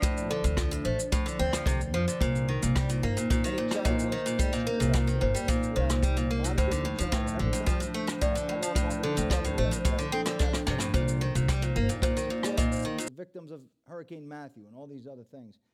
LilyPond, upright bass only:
\new Staff \with { instrumentName = "Upright bass" } { \clef bass \time 4/4 \key c \dorian \tempo 4 = 110 r8. d,8. a,,16 r8. d,4 f,16 r16 | c,8. c,8. g,,16 r2 r16 | r8. c,8. g,,16 r8. c,4. | d,8. d,8. a,,16 r2 r16 |
r8. d,8. a,,16 r4. r16 g,16 r16 | c,8. c,8. g,,16 r2 r16 | }